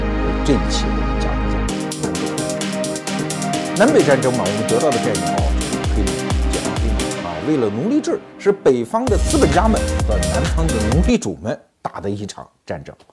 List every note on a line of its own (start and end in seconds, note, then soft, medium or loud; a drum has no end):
0.00 1.66 G#1 medium
0.00 1.65 G#2 medium
0.00 1.67 C3 medium
0.00 1.66 G#3 medium
0.00 1.66 A#3 medium
0.00 1.67 A#3 medium
0.00 1.66 C4 medium
0.00 1.66 D#4 medium
0.00 1.67 G#4 medium
0.00 1.66 A#4 medium
0.00 1.66 D#5 medium
1.68 2.00 D#3 medium
1.68 7.19 D#3 medium
1.68 1.92 G3 medium
1.68 2.00 A#3 medium
1.68 3.52 C4 medium
1.68 1.92 C4 medium
1.68 2.01 C4 medium
1.68 1.92 D#4 medium
1.68 2.01 D#4 medium
1.68 5.34 G4 medium
1.68 2.01 G4 medium
1.68 1.92 D#5 medium
1.68 snare soft
1.68 closed hi-hat medium
1.68 riser medium
1.68 shaker soft
1.80 closed hi-hat soft
1.80 shaker soft
1.92 open hi-hat loud
1.92 shaker medium
2.03 2.35 D#3 medium
2.03 2.35 G3 medium
2.03 2.35 A#3 medium
2.03 2.35 C4 medium
2.03 2.35 D#4 medium
2.03 2.35 G4 medium
2.03 2.35 A#4 medium
2.03 2.35 F5 medium
2.03 closed hi-hat medium
2.03 shaker soft
2.15 snare soft
2.15 closed hi-hat soft
2.15 shaker soft
2.26 closed hi-hat soft
2.26 shaker soft
2.37 2.47 D#3 medium
2.37 2.70 G3 medium
2.37 2.47 A#3 medium
2.37 2.47 C4 medium
2.37 2.70 C4 medium
2.37 2.70 D#4 medium
2.37 2.48 D#4 medium
2.37 2.48 G4 loud
2.37 2.70 A#4 medium
2.37 2.70 C5 medium
2.37 2.54 D#5 medium
2.37 open hi-hat medium
2.37 shaker medium
2.50 closed hi-hat medium
2.50 shaker soft
2.61 snare medium
2.61 closed hi-hat medium
2.61 shaker soft
2.72 2.96 G3 medium
2.72 2.96 C4 medium
2.72 2.96 D#4 medium
2.72 2.96 A#4 medium
2.72 2.89 D#5 medium
2.72 2.96 D#5 medium
2.72 closed hi-hat soft
2.72 shaker soft
2.84 2.93 D#3 medium
2.84 2.93 A#3 medium
2.84 2.94 C4 medium
2.84 2.94 D#4 medium
2.84 2.94 G4 medium
2.84 open hi-hat loud
2.84 shaker medium
2.96 closed hi-hat medium
2.96 shaker soft
3.07 3.22 G3 medium
3.07 3.22 C4 medium
3.07 3.22 D#4 medium
3.07 3.22 A#4 medium
3.07 3.22 G5 medium
3.07 snare soft
3.07 closed hi-hat soft
3.07 shaker soft
3.18 3.24 D#3 medium
3.18 3.24 A#3 medium
3.18 3.25 C4 medium
3.18 3.25 D#4 medium
3.18 3.25 G4 medium
3.18 closed hi-hat soft
3.18 shaker soft
3.30 3.51 G3 medium
3.30 3.51 C4 medium
3.30 3.51 D#4 medium
3.30 3.51 A#4 medium
3.30 3.51 F5 loud
3.30 open hi-hat medium
3.30 shaker medium
3.42 3.51 F5 medium
3.42 closed hi-hat medium
3.42 shaker soft
3.52 3.85 D#3 medium
3.52 3.76 G3 medium
3.52 3.85 A#3 medium
3.52 3.85 C4 medium
3.52 3.76 C4 medium
3.52 3.76 D#4 medium
3.52 3.85 D#4 medium
3.52 3.85 G4 medium
3.52 3.76 A#4 medium
3.52 3.69 D#5 medium
3.52 3.76 D#5 medium
3.52 5.36 D#5 medium
3.52 snare medium
3.52 closed hi-hat soft
3.52 shaker soft
3.65 closed hi-hat soft
3.65 shaker soft
3.76 open hi-hat loud
3.76 shaker medium
3.87 4.19 D#3 medium
3.87 4.20 G3 medium
3.87 4.20 A#3 medium
3.87 4.20 C4 medium
3.87 4.20 D#4 medium
3.87 4.20 G4 loud
3.87 4.20 A#4 medium
3.87 4.20 F5 medium
3.87 closed hi-hat medium
3.87 shaker soft
3.99 snare medium
3.99 closed hi-hat medium
3.99 shaker soft
4.11 closed hi-hat soft
4.11 shaker soft
4.22 4.32 D#3 medium
4.22 4.54 G3 medium
4.22 4.32 A#3 medium
4.22 4.32 C4 medium
4.22 4.54 C4 medium
4.22 4.54 D#4 medium
4.22 4.32 D#4 medium
4.22 4.32 G4 loud
4.22 4.54 A#4 medium
4.22 4.54 C5 medium
4.22 4.67 D#5 medium
4.22 open hi-hat medium
4.22 shaker medium
4.34 closed hi-hat medium
4.34 shaker soft
4.46 snare medium
4.46 closed hi-hat medium
4.46 shaker soft
4.57 4.80 G3 medium
4.57 4.80 C4 medium
4.57 4.80 D#4 medium
4.57 4.80 A#4 medium
4.57 4.80 D#5 medium
4.57 closed hi-hat soft
4.57 shaker soft
4.68 4.78 D#3 medium
4.68 4.78 A#3 medium
4.68 4.78 C4 medium
4.68 4.78 D#4 medium
4.68 4.79 G4 medium
4.68 4.76 F5 medium
4.68 open hi-hat loud
4.68 shaker medium
4.80 4.88 F5 medium
4.80 closed hi-hat medium
4.80 shaker soft
4.92 5.06 G3 medium
4.92 5.06 C4 medium
4.92 5.06 D#4 medium
4.92 5.06 A#4 medium
4.92 5.06 G5 medium
4.92 snare medium
4.92 closed hi-hat soft
4.92 shaker soft
5.03 5.09 D#3 medium
5.03 5.09 A#3 medium
5.03 5.09 C4 medium
5.03 5.09 D#4 medium
5.03 5.09 G4 medium
5.03 closed hi-hat soft
5.03 shaker soft
5.15 5.35 G3 loud
5.15 5.35 C4 medium
5.15 5.35 D#4 medium
5.15 5.35 A#4 medium
5.15 5.35 F5 loud
5.15 5.43 F5 medium
5.15 open hi-hat medium
5.15 shaker medium
5.27 closed hi-hat soft
5.27 shaker soft
5.37 5.69 C3 medium
5.37 5.70 G3 medium
5.37 5.70 C4 medium
5.37 7.21 C4 medium
5.37 5.70 D#4 medium
5.37 7.21 G4 medium
5.37 5.70 G4 medium
5.37 kick loud
5.37 snare medium
5.37 closed hi-hat medium
5.37 shaker soft
5.50 closed hi-hat soft
5.50 shaker soft
5.61 snare medium
5.61 open hi-hat loud
5.61 shaker medium
5.72 6.04 C3 medium
5.72 6.04 G3 medium
5.72 6.05 G3 medium
5.72 6.04 C4 medium
5.72 6.05 D#4 medium
5.72 6.05 G4 medium
5.72 6.05 C5 medium
5.72 6.04 F5 medium
5.72 closed hi-hat soft
5.72 shaker soft
5.84 kick loud
5.84 snare medium
5.84 closed hi-hat medium
5.84 shaker soft
5.96 closed hi-hat soft
5.96 shaker soft
6.07 6.16 C3 medium
6.07 6.16 G3 medium
6.07 6.29 G3 medium
6.07 6.17 C4 medium
6.07 6.28 C4 medium
6.07 6.29 D#4 medium
6.07 6.17 D#4 medium
6.07 6.17 G4 loud
6.07 6.29 C5 medium
6.07 6.28 D5 medium
6.07 snare medium
6.07 open hi-hat loud
6.07 shaker medium
6.19 closed hi-hat soft
6.19 shaker soft
6.30 6.62 C3 medium
6.30 6.62 G3 medium
6.30 6.62 C4 medium
6.30 6.62 D#4 medium
6.30 6.63 G4 medium
6.30 kick loud
6.30 snare medium
6.30 closed hi-hat medium
6.30 shaker soft
6.42 closed hi-hat soft
6.42 shaker soft
6.53 snare medium
6.53 open hi-hat loud
6.53 shaker medium
6.64 6.96 C3 medium
6.64 6.97 G3 medium
6.64 6.97 C4 medium
6.64 6.97 D#4 medium
6.64 6.97 G4 loud
6.64 6.97 C5 medium
6.64 6.97 F5 medium
6.64 closed hi-hat medium
6.64 shaker soft
6.76 kick loud
6.76 snare medium
6.76 closed hi-hat soft
6.76 shaker soft
6.88 closed hi-hat soft
6.88 shaker soft
6.99 7.09 C3 medium
6.99 7.09 G3 medium
6.99 7.21 G3 medium
6.99 7.09 C4 medium
6.99 7.21 C4 medium
6.99 7.21 D#4 medium
6.99 7.09 D#4 medium
6.99 7.09 G4 loud
6.99 7.21 C5 medium
6.99 7.21 D5 loud
6.99 snare medium
6.99 open hi-hat loud
6.99 shaker medium
7.11 closed hi-hat medium
7.11 shaker soft
9.07 9.39 D#2 loud
9.07 11.10 D#3 medium
9.07 9.30 G3 medium
9.07 9.30 C4 medium
9.07 9.30 D#4 medium
9.07 11.10 G4 medium
9.07 9.30 A#4 medium
9.07 9.30 D#5 medium
9.07 kick loud
9.07 closed hi-hat medium
9.07 crash loud
9.07 impact medium
9.07 shaker soft
9.19 closed hi-hat soft
9.19 shaker soft
9.30 open hi-hat loud
9.30 shaker medium
9.42 9.74 D#2 medium
9.42 9.74 G3 medium
9.42 9.74 C4 medium
9.42 9.74 D#4 medium
9.42 9.74 A#4 medium
9.42 9.74 F5 medium
9.42 closed hi-hat medium
9.42 shaker soft
9.53 kick loud
9.53 clap loud
9.53 closed hi-hat medium
9.53 shaker soft
9.65 closed hi-hat soft
9.65 shaker soft
9.76 10.09 D#2 loud
9.76 10.08 G3 medium
9.76 10.08 C4 medium
9.76 10.08 D#4 medium
9.76 10.08 A#4 medium
9.76 10.08 C5 medium
9.76 10.08 C5 loud
9.76 open hi-hat medium
9.76 shaker medium
9.88 closed hi-hat medium
9.88 shaker soft
10.00 kick loud
10.00 closed hi-hat medium
10.00 shaker soft
10.11 10.32 D#2 medium
10.11 10.32 G3 medium
10.11 10.32 C4 medium
10.11 10.32 D#4 medium
10.11 10.32 A#4 medium
10.11 10.32 D#5 medium
10.11 closed hi-hat soft
10.11 shaker soft
10.23 open hi-hat loud
10.23 shaker medium
10.34 10.66 D#2 loud
10.34 10.49 G3 medium
10.34 10.49 C4 medium
10.34 10.49 D#4 medium
10.34 10.49 A#4 medium
10.34 10.48 C5 loud
10.34 10.49 C5 medium
10.34 closed hi-hat medium
10.34 shaker soft
10.46 kick loud
10.46 clap loud
10.46 closed hi-hat medium
10.46 shaker soft
10.57 closed hi-hat soft
10.57 shaker soft
10.69 10.90 D#2 loud
10.69 10.89 G3 loud
10.69 10.89 C4 medium
10.69 10.89 D#4 medium
10.69 10.89 A#4 medium
10.69 10.89 C5 loud
10.69 open hi-hat loud
10.69 shaker medium
10.80 closed hi-hat medium
10.80 shaker soft
10.92 11.10 D#5 medium
10.92 kick loud
10.92 closed hi-hat medium
10.92 shaker soft
11.04 closed hi-hat soft
11.04 shaker soft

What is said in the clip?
所以这一期我们讲一讲南北战争。南北战争嘛，我们得到的概念哦，就是黑奴解放黑奴啊，为了奴隶制，是北方的资本家们和南方的奴隶主们打的一场战争。